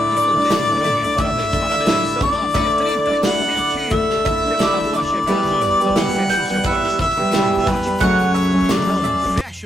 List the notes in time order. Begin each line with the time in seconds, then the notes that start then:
Already playing: A2 D3 A3 D4 E4 D5 E5
0.17 D5, tambourine, shaker
0.36 A3 D4 E4
0.50 A2 D3 A3 D4 E4 D5, snare, tambourine, shaker
0.69 A3 D4 E4
0.84 D3 A3 D4 E4 E5, tambourine, shaker
1.03 A3 D4 E4, shaker
1.18 A3 E4 D5 E5, kick, tambourine, shaker
1.38 snare
1.52 D3 A3 D4 E4, kick, tambourine, shaker
1.71 D5, shaker
1.86 A2 D3 A3 D4 E4, snare, tambourine, shaker
2.19 D3 A3 D4 E4 D5, kick, tambourine, shaker
2.39 A3 D4 E4
2.54 D3 A3 D4 E4 D5 E5, kick, tambourine, shaker
2.62 E4
2.88 D5, tambourine, shaker
3.06 A3 D4 E4
3.21 D3 A3 D4 E4, snare, tambourine, shaker
3.26 F#5
3.42 A3 D4 E4
3.56 D3 A3 D4 E4 D5, shaker
3.90 A3 E4 A4 E5, kick, shaker
4.10 snare
4.25 D3 A3 D4 E4 E5, kick, tambourine, shaker
4.45 A3 D4 E4
4.59 D3 A3 D4 E4 D5, snare, tambourine, shaker
4.93 D3 A3 D4 E4 D5, tambourine, shaker
5.12 A3 D4 E4
5.26 E2 B2 E3 G3 B3 E4 G4 B4 E5, tambourine, shaker
5.61 D5, tambourine, shaker
5.80 E3 G3 B3 G4, shaker
5.96 E2 B2 E3 G3 B3 G4 E5 F#5, snare, tambourine, shaker
6.14 E3 G3 B3 G4
6.30 E3 G3 B3 G4 G5, tambourine, shaker
6.49 E3 G3 B3 G4
6.64 G3 E4 B4 E5 F#5, kick, shaker
6.83 snare
6.99 E3 G3 B3 G4 E5, kick, tambourine, shaker
7.17 E3 G3 B3 G4 E5
7.31 E2 B2 E3 G3 B3 G4, snare, tambourine, shaker
7.66 E3 G3 B3 G4 B4, kick, tambourine, shaker
7.85 E3 G3 B3 G4, shaker
8.00 F#2 C#3 F#3 A3 C#4 F#4 C#5 F#5, kick, tambourine, shaker
8.34 E5, tambourine, shaker
8.52 F#3 A3 C#4 F#4
8.69 F#2 C#3 F#3 A3 C#4 F#4 D5, snare, tambourine, shaker
8.88 F#3 A3 C#4 F#4
9.04 F#3 A3 C#4 F#4 E5, shaker
9.23 F#3 A3 C#4 F#4
9.37 kick, tambourine, shaker